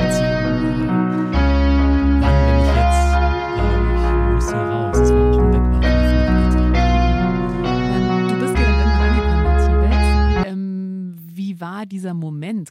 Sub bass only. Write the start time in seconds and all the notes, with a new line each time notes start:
0.00 F#1
1.33 C#2
2.01 C#2
2.23 C#2
3.57 A#1
4.93 B1
6.28 B1
7.18 F#1
8.54 C#2
9.22 C#2
9.45 C#2
10.36 F#1